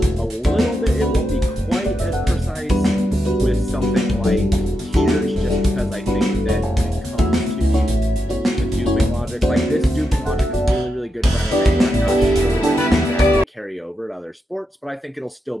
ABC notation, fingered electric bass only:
X:1
M:4/4
L:1/16
Q:1/4=107
K:Edor
V:1 name="Fingered electric bass" clef=bass
E,,,2 z E,,2 z D,,2 z E,,, z F,,, z G,,, F,,, =F,,, | E,,,2 z E,,2 z D,,2 A,,,2 G,,,2 z F,,, E,,, =F,,, | E,,,2 z E,,2 z E,,,2 z F,,, z G,,, z G,,, E,,, =F,,, | E,,,2 z E,,2 z C,,2 A,,,2 G,,,2 z F,,, F,,, =F,,, |
E,,,2 z E,,2 z D,,2 z E,,, z F,,, z4 | E,,,2 z E,, z A,,, z G,,, E,,,2 z2 E,, z D,, =F,,, |]